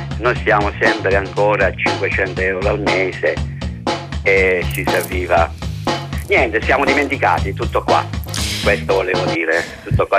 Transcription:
0.00 0.16 C#2 medium
0.11 kick medium
0.11 closed hi-hat medium
0.24 0.34 C#2 medium
0.24 snare soft
0.35 0.46 F2 medium
0.35 kick medium
0.35 closed hi-hat medium
0.49 0.59 C#2 medium
0.60 kick loud
0.60 snare soft
0.60 closed hi-hat medium
0.74 0.84 A#1 medium
0.85 snare loud
0.85 closed hi-hat medium
0.99 1.09 G#1 medium
1.11 1.21 F#1 loud
1.11 kick loud
1.11 closed hi-hat medium
1.23 1.33 F1 medium
1.23 snare soft
1.36 1.56 F#1 loud
1.36 closed hi-hat medium
1.60 1.81 A#1 medium
1.60 kick medium
1.60 closed hi-hat medium
1.86 2.17 G#1 medium
1.86 snare loud
1.86 closed hi-hat medium
2.11 kick medium
2.11 closed hi-hat medium
2.24 2.34 F#1 medium
2.24 snare soft
2.37 2.57 F#2 medium
2.37 kick medium
2.37 closed hi-hat medium
2.62 2.82 C#2 medium
2.62 kick medium
2.62 snare soft
2.62 closed hi-hat medium
2.87 3.07 F#1 medium
2.87 snare loud
2.87 closed hi-hat loud
3.12 3.32 F1 medium
3.12 closed hi-hat medium
3.25 snare soft
3.37 3.57 F#1 loud
3.37 kick loud
3.37 closed hi-hat medium
3.61 3.82 A#1 medium
3.61 kick medium
3.61 closed hi-hat medium
3.87 4.17 F#1 medium
3.87 snare loud
3.87 closed hi-hat medium
4.12 kick loud
4.12 closed hi-hat medium
4.24 4.34 F#1 medium
4.24 snare soft
4.37 4.57 F#2 medium
4.37 kick medium
4.37 closed hi-hat medium
4.62 4.82 C#2 medium
4.62 kick medium
4.62 snare soft
4.62 closed hi-hat medium
4.87 5.07 A#1 medium
4.87 snare loud
4.87 closed hi-hat medium
5.12 5.32 D#1 medium
5.12 kick medium
5.12 open hi-hat medium
5.37 5.57 E1 loud
5.37 kick loud
5.37 closed hi-hat medium
5.62 5.82 G#1 medium
5.62 kick medium
5.62 closed hi-hat medium
5.87 6.17 F#1 loud
5.87 snare loud
5.87 closed hi-hat medium
6.13 kick loud
6.13 closed hi-hat medium
6.24 6.35 E1 medium
6.37 6.58 E2 loud
6.37 kick medium
6.37 closed hi-hat medium
6.62 6.83 B1 medium
6.62 kick loud
6.62 snare soft
6.62 closed hi-hat medium
6.87 7.07 E1 medium
6.87 snare loud
6.87 closed hi-hat medium
7.12 7.33 G1 medium
7.12 closed hi-hat medium
7.25 snare soft
7.38 7.58 G#1 loud
7.38 kick loud
7.38 closed hi-hat medium
7.62 7.83 C2 medium
7.62 kick loud
7.62 closed hi-hat medium
7.88 8.18 G#1 medium
7.88 snare loud
7.88 closed hi-hat medium
8.13 kick medium
8.13 closed hi-hat medium
8.26 8.36 G#1 medium
8.26 snare soft
8.38 8.58 G#2 medium
8.38 kick loud
8.38 closed hi-hat medium
8.63 8.84 D#2 loud
8.63 kick medium
8.63 snare soft
8.63 closed hi-hat medium
8.88 8.99 C2 medium
8.88 snare medium
9.13 9.34 G1 loud
9.13 snare medium
9.27 snare medium

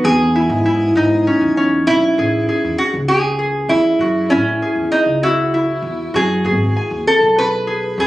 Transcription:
0.00 2.84 B3 medium
0.00 0.20 C#4 medium
0.00 0.42 D#4 medium
0.00 0.36 F#4 medium
0.04 0.47 E2 loud
0.04 1.53 G#4 medium
0.36 0.65 E4 medium
0.49 0.92 G#2 medium
0.66 1.03 E4 medium
0.95 1.24 G#2 medium
0.95 3.67 D#4 medium
1.27 1.57 C#4 medium
1.41 1.84 E2 medium
1.57 4.47 C#4 medium
1.87 2.01 B1 medium
1.87 2.78 E4 medium
2.18 2.46 A1 medium
2.18 2.48 G#4 medium
2.49 3.38 G#4 medium
2.64 2.78 E2 medium
2.78 2.87 F#4 medium
2.94 3.66 C#2 medium
3.08 3.72 G#4 medium
3.39 4.62 G#4 medium
3.69 3.98 E2 medium
3.69 4.33 E4 medium
3.99 4.32 F#2 medium
3.99 5.23 F#4 medium
4.30 4.59 A1 medium
4.30 4.91 C#4 medium
4.30 5.53 E4 medium
4.62 6.45 G#4 medium
4.76 4.90 E2 medium
4.92 5.23 D#4 medium
5.06 5.79 C#2 medium
5.23 6.17 E4 medium
5.23 6.14 F#4 medium
5.54 8.06 E4 medium
5.82 6.11 E2 medium
6.14 6.46 F#2 medium
6.14 8.06 F#4 medium
6.14 7.03 G#4 medium
6.44 6.73 G#1 medium
6.44 7.67 G#4 medium
6.76 8.06 G#5 medium
6.91 7.05 D#2 medium
7.07 7.38 A4 medium
7.21 7.93 B1 medium
7.38 8.00 B4 medium
7.67 8.06 G#4 medium
7.98 8.06 D#2 medium
7.98 8.06 G#4 medium

